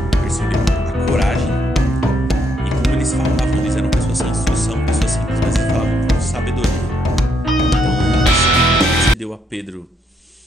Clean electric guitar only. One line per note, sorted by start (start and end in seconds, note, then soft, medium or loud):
0.00 0.12 E3 medium
0.00 0.38 G3 medium
0.13 1.49 E3 medium
0.39 1.76 G3 medium
0.67 1.19 E4 medium
0.94 1.47 B3 medium
1.20 1.76 E4 medium
1.49 1.76 B3 medium
1.76 2.29 C3 medium
2.04 2.57 G3 medium
2.31 3.67 C3 medium
2.58 3.94 G3 medium
2.85 3.38 D#4 medium
3.12 3.66 C4 medium
3.39 3.93 D#4 medium
3.66 5.27 C4 medium
3.94 5.29 A2 medium
4.21 4.46 E3 medium
4.47 5.83 E3 medium
4.74 6.10 A3 medium
5.02 5.54 E4 medium
5.28 5.80 C4 medium
5.55 6.10 E4 medium
5.82 6.10 C4 medium
6.09 6.61 F3 medium
6.36 6.88 A3 medium
6.62 7.18 F3 medium
6.90 7.18 A3 medium
7.17 8.26 B2 medium
7.45 7.98 D#4 medium
7.72 8.26 F#4 medium
7.99 8.26 D#4 medium